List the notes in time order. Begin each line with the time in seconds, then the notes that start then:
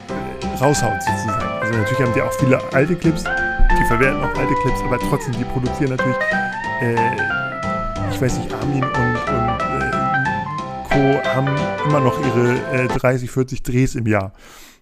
0.08 C2 C3 G3 C4 E4 G4 C5, kick, ride
0.41 D2 C3 G3 C4 E4 G4, kick, hi-hat pedal, ride
0.62 G5, muted upright bass stroke, ride
0.74 E2 C3 G3 C4 E4 G4, kick, ride
1.07 G2 C3 G3 C4 E4 G4 A5, kick, hi-hat pedal, ride
1.28 A3 C4 E4 A4 D5 E5, ride
1.40 A2 E3 A3 C4 E4 A4 D5, kick, ride
1.61 C5, muted upright bass stroke
1.72 G#2 E3 A3 C4 E4 A4 C5, kick, hi-hat pedal, ride
1.94 A3 C4 E4 A4 C5, ride
2.05 G2 E3 A3 C4 E4 A4, kick, ride
2.38 A2 E3 A3 C4 E4 A4, kick, hi-hat pedal, ride
2.60 muted upright bass stroke, ride
2.71 F2 F3 A3 C4 F4 A4, kick, ride
3.04 E2 F3 A3 C4 F4 A4, kick, hi-hat pedal, ride
3.25 A3 C4 F4 A4 C5 G5, ride
3.37 D2 F3 A3 C4 F4 A4, kick, ride
3.70 C2 F3 A3 C4 F4 A4 A5, kick, hi-hat pedal, ride
3.91 E5, ride
4.02 B1 D3 G3 B3 D4 G4 D5, kick, ride
4.23 A#4
4.34 A1 D3 G3 B3 D4 G4 B4, kick, hi-hat pedal, ride
4.56 ride
4.68 G1 D3 G3 B3 D4 G4, kick, ride
5.00 B1 D3 G3 B3 D4 G4, kick, hi-hat pedal, ride
5.21 ride
5.33 C2 C3 G3 B3 E4 G4, kick, ride
5.65 D2 C3 G3 B3 C4 E4 G4, kick, hi-hat pedal, ride
5.87 ride
5.98 E2 C3 G3 B3 E4 G4 C5, kick, ride
6.21 D#5
6.30 B2 C3 G3 B3 E4 G4 G5, kick, hi-hat pedal, ride
6.52 A#5, ride
6.63 A2 E3 G3 C4 E4 A4, kick, ride
6.96 G2 E3 G3 A3 C4 E4 G4 A4 A5, kick, hi-hat pedal, ride
7.18 G5, ride
7.29 C3 E3 G3 C4 E4 A4 F5, kick
7.52 E5
7.62 A2 E3 G3 C4 E4 A4, kick, hi-hat pedal, ride
7.95 G2 D3 F3 B3 D4 G4, kick, ride
8.28 F2 D3 F3 B3 D4 G4, kick, hi-hat pedal, ride
8.49 G3 B3 D4 F4 G4, ride
8.61 E2 D3 F3 B3 D4 G4, kick, ride
8.82 D5
8.94 D2 D3 F3 B3 D4 G4 A4, kick, hi-hat pedal, ride
9.15 D5, snare, ride
9.26 C2 C3 F3 G3 G#3 C4 C#4 E4 F4 G4 G#4 E5, kick, ride
9.47 E3 G3 C4 E4 G4 D5
9.59 B1 C3 G3 C4 E4 G4 E5, kick, hi-hat pedal, ride
9.80 G5, ride
9.92 A1 C3 G3 C4 E4 G4 E5, kick, ride
10.14 G5
10.25 G1 C3 G3 C4 E4 G4 A5, kick, hi-hat pedal, ride
10.46 C6, muted upright bass stroke
10.58 C2 C3 G3 C4 E4 G4, kick, ride
10.90 E2 C3 G3 C4 E4 G4 E5 G5, kick, snare, hi-hat pedal, ride
11.12 ride
11.24 F2 C3 G3 C4 E4 G4 C5 E5, kick, ride
11.46 G4 B4 D5
11.57 G2 C3 G3 C4 E4 G4, kick, snare, hi-hat pedal, ride
11.78 C4 A4 C5, ride
11.90 A2 E3 A3 C4 E4 A4, kick, ride
12.11 snare
12.22 B2 E3 A3 C4 E4 G4 A4 C5, kick, snare, hi-hat pedal, ride
12.44 A4, snare
12.56 A2 E3 A3 C4 E4 A4 C5, kick, ride
12.77 ride
12.89 G2 E3 A3 C4 E4 G4 A4, kick, snare, hi-hat pedal, ride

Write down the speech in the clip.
raushaut sozusagen. Also natürlich haben die auch viele alte Clips, die verwerten auch alte Clips, aber trotzdem, die produzieren natürlich, äh, ich weiß nicht, Armin und, und äh, Co. haben immer noch ihre äh, 30, 40 Drehs im Jahr.